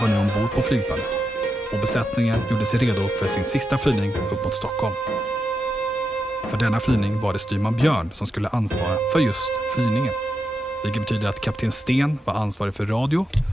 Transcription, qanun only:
0.00 0.54 D#5 medium
0.06 0.34 C#5 medium
0.28 0.96 C5 medium
0.65 1.43 A#4 medium
0.97 1.09 C5 medium
1.03 1.18 C#5 medium
1.12 1.35 C5 medium
1.35 2.33 C5 medium
1.43 2.56 A#4 medium
2.33 2.40 C5 medium
2.41 2.48 C5 medium
2.48 2.56 C5 medium
2.56 2.63 C5 soft
2.63 2.70 C5 medium
2.71 2.77 C5 soft
2.77 2.86 C5 soft
2.86 2.93 C5 soft
2.94 2.99 C5 medium
3.00 3.06 C5 soft
3.07 4.12 C5 medium
3.15 3.92 A#4 medium
3.24 4.45 G#4 medium
3.92 5.05 A#4 medium
4.14 7.75 C5 medium
8.70 8.83 C5 medium
8.77 8.90 C#5 medium
8.84 12.01 C5 medium

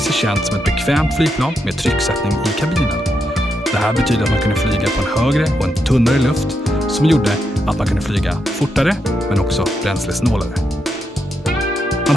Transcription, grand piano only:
0.00 1.81 A#3 medium
0.00 1.82 D4 medium
0.00 1.82 F4 medium
0.00 1.83 A5 medium
1.85 3.91 A#3 medium
1.85 3.92 D4 medium
1.85 3.92 F4 medium
1.85 3.93 G4 medium
3.95 6.01 A#3 medium
3.95 6.02 C4 medium
3.95 6.02 D#4 medium
3.95 6.03 G4 medium
6.06 6.66 A#3 medium
6.06 6.64 C4 soft
6.06 6.65 D#4 soft
6.06 6.67 G4 medium
6.65 9.02 G#3 medium
6.65 9.02 C4 medium
6.65 9.02 D#4 medium
6.65 9.03 G#4 medium
9.05 11.41 A#3 medium
9.05 11.42 D4 medium
9.05 11.42 F4 medium
9.05 11.43 A4 medium
11.45 12.15 A#3 medium
11.45 12.15 D4 medium
11.45 12.15 F4 medium
11.45 12.15 G4 medium

